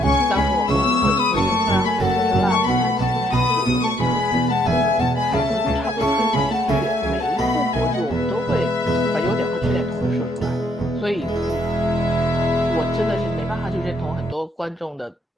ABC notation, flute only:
X:1
M:4/4
L:1/16
Q:1/4=87
K:E
V:1 name="Flute"
g2 g2 c'3 b a3 g f3 a | f2 f2 b3 a g3 f e2 f g | e3 e a2 g f e3 f f2 e d | B12 z4 |
e16 |]